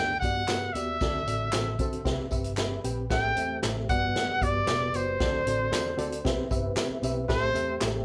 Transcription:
Already playing: picked electric bass D2, reed electric piano G2 B3 D4 G4 D5, trumpet G5
0.20 picked electric bass G2, reed electric piano B3 F#4, trumpet F#5, kick, closed hi-hat, tambourine
0.24 reed electric piano G4 D5
0.48 reed electric piano B3 F#4 G4 B4, snare, clap, closed hi-hat, tambourine
0.73 picked electric bass D#2, reed electric piano B3 F#4 G4 D5, trumpet E5, closed hi-hat, tambourine
1.01 picked electric bass D2, reed electric piano D3 C4 F#4 A4 D5, kick, snare, closed hi-hat, tambourine
1.26 picked electric bass A1, reed electric piano C4 F#4 A4 D5, closed hi-hat, tambourine
1.52 picked electric bass A1, reed electric piano C4 F#4 A4 C5, snare, clap, closed hi-hat, tambourine
1.79 picked electric bass D3, reed electric piano C4 F#4 A4 C5, kick, closed hi-hat, tambourine
1.93 closed hi-hat
2.05 picked electric bass C2, reed electric piano C3 C4 G4 B4 E5, kick, snare, closed hi-hat, tambourine
2.18 muted picked electric bass stroke
2.31 picked electric bass G1, reed electric piano C4 G4 B4 E5, kick, closed hi-hat, tambourine
2.44 closed hi-hat
2.57 reed electric piano C4 G4 B4 E5 B5, snare, clap, closed hi-hat, tambourine
2.84 picked electric bass A#1, reed electric piano C4 G4 B4 G5, closed hi-hat, tambourine
3.10 picked electric bass A1, reed electric piano A2 C4 G4 A4 E5, tonewheel organ A3 C4 G4, trumpet G5, kick, snare, closed hi-hat, tambourine
3.37 picked electric bass E2, reed electric piano C4 G4 A4 E5, closed hi-hat, tambourine
3.63 picked electric bass A1, reed electric piano C4 G4 A4 E5, snare, clap, closed hi-hat, tambourine
3.89 picked electric bass G1, reed electric piano G2 B3 F#4 G4 D5, tonewheel organ G3 B3, trumpet F#5, kick, closed hi-hat, tambourine
4.16 snare, closed hi-hat
4.28 muted picked electric bass stroke
4.42 picked electric bass G1, reed electric piano B3 F#4 G4 D5, trumpet D5, kick, closed hi-hat, tambourine
4.67 picked electric bass E1, reed electric piano B3 F#4 G4 D5, snare, clap, closed hi-hat, tambourine
4.93 picked electric bass F#1, reed electric piano B3 F#4 G4 D5, trumpet C5, closed hi-hat, tambourine
5.20 picked electric bass D2, reed electric piano D3 C4 F#4 A4 D5, tonewheel organ C4 D4, kick, snare, closed hi-hat, tambourine
5.45 picked electric bass A1, reed electric piano C4 F#4 A4 D5, closed hi-hat, tambourine
5.71 picked electric bass E2, reed electric piano C4 F#4 A4 D5, snare, clap, closed hi-hat, tambourine
5.98 picked electric bass D2, reed electric piano C4 F#4 A4 D5, closed hi-hat, tambourine
6.12 closed hi-hat
6.25 picked electric bass C2, reed electric piano C3 C4 G4 B4 E5, tonewheel organ B3 E4, kick, snare, closed hi-hat, tambourine
6.37 muted picked electric bass stroke
6.50 picked electric bass G1, reed electric piano C4 G4 B4 E5, kick, closed hi-hat, tambourine
6.76 reed electric piano C4 G4 B4 E5, snare, clap, closed hi-hat, tambourine
6.90 muted picked electric bass stroke
7.02 picked electric bass B1, reed electric piano C4 G4 B4 E5, closed hi-hat, tambourine
7.28 picked electric bass A1, reed electric piano A2 C4 G4 A4 E5, tonewheel organ A3 G4, trumpet C5, kick, snare, closed hi-hat, tambourine
7.54 picked electric bass E2, reed electric piano C4 G4 A4 E5, closed hi-hat, tambourine
7.81 picked electric bass A1, reed electric piano C4 G4 A4 E5, snare, clap, closed hi-hat, tambourine

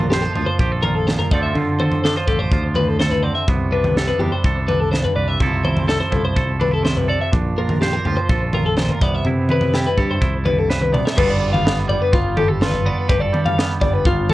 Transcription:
Already playing: picked electric bass A#1, clean electric guitar A#2 F3 D4 F4 A4
0.10 clean electric guitar G4 C5, snare
0.21 clean electric guitar A4
0.33 picked electric bass D2, clean electric guitar F3 F4, floor tom
0.46 clean electric guitar C5
0.59 picked electric bass A#1, clean electric guitar G4, kick
0.72 clean electric guitar A4
0.83 clean electric guitar F4 A#4, floor tom, mid tom
0.95 clean electric guitar A4
1.07 clean electric guitar A#2 C5, snare, mid tom
1.19 clean electric guitar A#4, floor tom
1.31 picked electric bass D2, clean electric guitar D3 F3 C4 F4 A4 D5, kick
1.43 clean electric guitar E5
1.55 picked electric bass D3, clean electric guitar F4, floor tom
1.79 clean electric guitar A4 C5, mid tom
1.91 floor tom, mid tom
2.04 clean electric guitar F3 D4 A4, snare
2.16 clean electric guitar F4 C5
2.27 picked electric bass A1, clean electric guitar G4 A4, kick, floor tom
2.39 clean electric guitar C5
2.51 picked electric bass D2, clean electric guitar F4, kick
2.75 clean electric guitar A2 B4, floor tom, mid tom
2.88 clean electric guitar A4
2.99 clean electric guitar A4 C5, snare, mid tom
3.11 clean electric guitar B4, floor tom
3.23 clean electric guitar D3 C4 D5
3.35 clean electric guitar E5
3.48 picked electric bass C2, clean electric guitar C3 B3, kick, floor tom
3.71 picked electric bass C2, clean electric guitar D4 B4
3.84 floor tom, mid tom
3.96 clean electric guitar G4 A4, snare
4.07 clean electric guitar B4
4.19 picked electric bass E2, clean electric guitar G3 D4 G4, floor tom
4.32 clean electric guitar C5
4.44 picked electric bass C2, clean electric guitar A4, kick
4.68 clean electric guitar D4 B4, floor tom, mid tom
4.80 clean electric guitar A4
4.92 clean electric guitar G2 C5, snare, mid tom
5.04 clean electric guitar B4, floor tom
5.16 picked electric bass C2, clean electric guitar B4 D5
5.28 clean electric guitar E5
5.40 picked electric bass C2, clean electric guitar C3 F3 C4 E4 A4, kick, floor tom
5.64 clean electric guitar E4 C5, mid tom
5.77 floor tom, mid tom
5.88 clean electric guitar A4, snare
6.00 clean electric guitar C5
6.11 picked electric bass C2, clean electric guitar F3 E4 A4, kick, floor tom
6.25 clean electric guitar C5
6.36 picked electric bass C2, clean electric guitar A4, kick
6.59 clean electric guitar D4 B4, floor tom, mid tom
6.71 clean electric guitar E4 A4
6.83 clean electric guitar C3 C5, snare, mid tom
6.97 clean electric guitar B4, floor tom
7.08 clean electric guitar A4 D5
7.21 clean electric guitar E5
7.32 picked electric bass A#1, clean electric guitar A#2 D4, kick, floor tom
7.58 picked electric bass A#1, clean electric guitar F4 A#4
7.69 floor tom, mid tom
7.81 clean electric guitar G4 C5, snare
7.93 clean electric guitar A#4
8.05 picked electric bass D2, clean electric guitar F3 F4 G4, floor tom
8.17 clean electric guitar C5
8.29 picked electric bass A#1, clean electric guitar A4, kick
8.53 clean electric guitar F4 A#4, floor tom, mid tom
8.66 clean electric guitar A4
8.77 clean electric guitar A#2 C5, snare, mid tom
8.89 clean electric guitar A#4, floor tom
9.01 picked electric bass C2, clean electric guitar C3 B3 D5, kick
9.14 clean electric guitar E5
9.24 picked electric bass C3, clean electric guitar E4, floor tom
9.49 clean electric guitar B4, mid tom
9.61 floor tom, mid tom
9.73 clean electric guitar G3 E4 G4, snare
9.86 clean electric guitar B4
9.97 picked electric bass G2, clean electric guitar G4 A4, kick, floor tom
10.11 clean electric guitar C5
10.21 picked electric bass C2, clean electric guitar E4, kick
10.45 clean electric guitar G2 B4, floor tom, mid tom
10.59 clean electric guitar A4
10.70 clean electric guitar B4 C5, snare
10.82 clean electric guitar B4, mid tom
10.92 clean electric guitar C3 B3 D5, mid tom
11.05 clean electric guitar E5, snare
11.16 picked electric bass G1, clean electric guitar G2 G3 B3 F4 A4 B4, kick, floor tom, crash
11.30 clean electric guitar D5
11.40 clean electric guitar G3
11.53 clean electric guitar F5, floor tom, mid tom
11.65 clean electric guitar B3, snare
11.88 clean electric guitar G3 D5, floor tom
12.02 clean electric guitar B4
12.13 picked electric bass G1, clean electric guitar F4, kick
12.37 clean electric guitar G4 A4, floor tom, mid tom
12.48 clean electric guitar G4 A4
12.61 clean electric guitar F4 B4, snare, mid tom
12.74 floor tom
12.86 clean electric guitar B3 D5
12.98 clean electric guitar B4
13.08 picked electric bass G1, clean electric guitar G2 G4 B4, kick, floor tom
13.20 clean electric guitar A4 D5
13.33 clean electric guitar G3, mid tom
13.46 clean electric guitar F5, floor tom, mid tom
13.58 clean electric guitar B3, snare
13.81 picked electric bass G1, clean electric guitar G3 D5, kick, floor tom
13.93 clean electric guitar B4
14.05 picked electric bass G1, clean electric guitar F4, kick
14.29 clean electric guitar A4, floor tom, mid tom

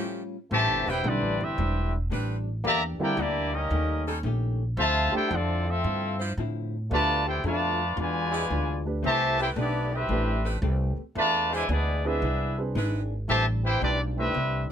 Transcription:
Already playing: saxophone section F3 C#4 G4
0.00 hollow-body jazz guitar A2 G3 C#4 F4, saxophone section A3
0.51 upright bass A1, hollow-body jazz guitar A2 G3 C4 D4, trombone section C3 E3 A3, trumpet section G4 C5 E5 A5
0.69 upright bass G1
0.87 upright bass E1, saxophone section G3 C4 D4 B4, trombone section C4 E4 G4, trumpet section E4 B4 C5 G5
1.04 upright bass B1, hollow-body jazz guitar A2 G3 C4 D4, grand piano D3 G3 C4 E4, trombone section E3 G3 D4, trumpet section C4 G4 B4 D5
1.22 upright bass A1
1.40 upright bass G1, trombone section G3 C4 E4, trumpet section C4 G4 B4 E5
1.58 upright bass E1, hollow-body jazz guitar A2 G3 C4 D4
2.10 upright bass A1, hollow-body jazz guitar A2 G3 C4 D4, saxophone section G3 C4 D4 B4
2.64 upright bass E2, trombone section D3 G3 A#3, hollow-body jazz guitar E3 A#3 D4 G4, trumpet section G4 D5 E5 A#5
2.99 grand piano D3 G3 C4 E4, trombone section A#3 D4 G4, trumpet section E4 A#4 D5 G5, muted upright bass stroke
3.17 upright bass D2, hollow-body jazz guitar E3 A#3 D4 G4, trombone section G3 A#3 D4, trumpet section A#3 E4 G4 D5
3.52 trombone section G3 A#3 D#4, trumpet section C#4 G4 A#4 D#5
3.71 upright bass D#2, hollow-body jazz guitar D#3 A3 C#4 G4
4.06 saxophone section G3 C#4 D#4 A4
4.23 upright bass A#1, hollow-body jazz guitar D#3 A3 C#4 G4
4.77 upright bass D2, trombone section C3 F3 A3, hollow-body jazz guitar D3 F3 C4 E4, trumpet section F4 C5 E5 A5
5.12 grand piano A3 D4 G4 C5, trumpet section E4 A4 C5 G5, trombone section G4, muted upright bass stroke
5.30 upright bass F2, hollow-body jazz guitar D3 F3 C4 E4, trombone section F3 A3 D4, trumpet section C4 F4 A4 D5
5.66 trombone section A3 C4 F4, trumpet section C4 F4 A4 E5
5.84 upright bass G2, hollow-body jazz guitar D3 F3 C4 E4
6.19 saxophone section F3 D4 E4 C5
6.37 upright bass A2, hollow-body jazz guitar D3 F3 C4 E4
6.91 upright bass D2, hollow-body jazz guitar B2 A3 D4 F4, trombone section D3 F3 A3, grand piano A3 D4 G4 B4, trumpet section F4 B4 D5 A5
7.26 trumpet section E4 A4 C5 G5, trombone section G4
7.44 upright bass F2, hollow-body jazz guitar B2 A3 D4 F4, trombone section D3 F3 A3, trumpet section F4 B4 D5 A5
7.96 upright bass E2, trombone section B2 D3 G#3, hollow-body jazz guitar E3 G#3 D4 F4, trumpet section F4 B4 D5 G#5
8.32 saxophone section F3 D4 E4 G#4
8.50 upright bass D2, hollow-body jazz guitar E3 G#3 D4 F4
8.85 grand piano A3 D4 G4 B4
9.03 upright bass C2, trombone section C3 E3 A3, hollow-body jazz guitar A3 C4 G4 B4, trumpet section G4 C5 E5 A5
9.37 saxophone section A3 C4 G4 B4, trombone section C4 E4 G4, trumpet section E4 B4 C5 G5
9.56 upright bass B1, hollow-body jazz guitar A3 C4 G4 B4, trumpet section B3 E4 G4 D5, trombone section D4
9.92 trombone section G3 C4 E4, trumpet section C4 G4 B4 E5
10.09 upright bass A1, hollow-body jazz guitar A3 C4 G4 B4, grand piano A3 D4 G4 B4
10.44 saxophone section A3 C4 G4 B4
10.62 upright bass C2, hollow-body jazz guitar A3 C4 G4 B4
10.97 muted upright bass stroke
11.15 upright bass E2, hollow-body jazz guitar E3 C4 D4 G#4, trombone section A3, trumpet section F4 B4 D5 A5
11.51 trombone section B2 D3 G#3, saxophone section G#3 D4 E4 C5, trumpet section E4 B4 D5 G#5
11.68 upright bass D2, hollow-body jazz guitar E3 C4 D4 G#4, trombone section G#3 B3 D4, trumpet section B3 E4 G#4 D5
12.04 trombone section G#3 B3 E4, grand piano C4 D4 G#4 B4, trumpet section D4 G#4 B4 E5
12.22 upright bass C2, hollow-body jazz guitar E3 C4 D4 G#4
12.58 grand piano C4 D4 G#4 B4
12.75 upright bass G#1, hollow-body jazz guitar E3 C4 D4 G#4, saxophone section G#3 D4 E4 B4
13.28 upright bass A1, hollow-body jazz guitar A2 G3 C4 D4, trombone section C3 E3 A3, trumpet section G4 C5 E5 A5
13.64 trombone section C4 E4 G4, trumpet section E4 B4 C5 G5
13.81 upright bass B1, hollow-body jazz guitar A2 G3 C4 D4, trombone section E3 G3 D4, trumpet section C4 G4 B4 D5
14.17 trombone section G3 C4 E4, grand piano A3 D4 G4 B4, trumpet section C4 G4 B4 E5
14.34 upright bass C2, hollow-body jazz guitar A2 G3 C4 D4

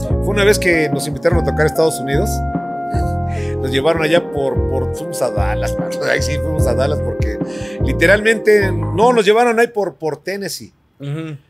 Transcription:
Already playing: string section C#3 G#3 A#3 C#4, fm electric piano A#3 C#4 F4 G#4 C5
0.04 alto saxophone C5 D#5
0.08 fingered electric bass A#1, fm electric piano A#3 C#4 F4 G#4, kick, closed hi-hat
0.12 fm electric piano C#5, alto saxophone C#5
0.51 closed hi-hat
0.72 alto saxophone F5, muted fingered electric bass stroke
0.92 snare, closed hi-hat
1.12 muted fingered electric bass stroke
1.30 fingered electric bass D#2, fm electric piano A#3 C4 F4 G#4, kick, closed hi-hat
1.34 fm electric piano C#4 C5, alto saxophone G5
1.72 alto saxophone F5, closed hi-hat
2.11 fingered electric bass C#2, fm electric piano A#3 C#4 F4 G#4
2.15 fm electric piano A#4
2.53 snare, closed hi-hat
2.92 fingered electric bass F1, string section F3 D#4 G5, fm electric piano G#3 D#4 F4 G5, kick, closed hi-hat
2.96 fm electric piano A#4
3.02 fm electric piano C5
3.35 alto saxophone G#4, closed hi-hat
3.75 closed hi-hat
3.93 fm electric piano G#3 D#4 F4 G4, muted fingered electric bass stroke
3.97 fm electric piano C5, alto saxophone C5
4.16 alto saxophone A#4, snare, closed hi-hat
4.36 muted fingered electric bass stroke
4.54 fingered electric bass F1, fm electric piano G#3 D#4 F4 G4, kick, closed hi-hat
4.58 fm electric piano C5
4.97 alto saxophone C5, closed hi-hat
5.37 fingered electric bass A#1, kick
5.77 snare, closed hi-hat
6.18 fingered electric bass E1, string section G4, closed hi-hat
6.57 fingered electric bass F1, fm electric piano G3 D#4 F4 G4, kick, closed hi-hat
6.61 fm electric piano G#3 C5
7.00 closed hi-hat
7.20 muted fingered electric bass stroke, kick
7.40 snare, closed hi-hat
7.61 muted fingered electric bass stroke
7.79 fingered electric bass A#1, fm electric piano G#3 D#4 F4 G4, kick, closed hi-hat
7.83 fm electric piano A#4
7.89 fm electric piano C5
8.21 closed hi-hat
8.60 fingered electric bass G#1, fm electric piano G#3 D#4 F4 G4 A#5
8.64 fm electric piano C5
8.82 fm electric piano G#5, cross-stick
9.02 fm electric piano G5, closed hi-hat, high tom

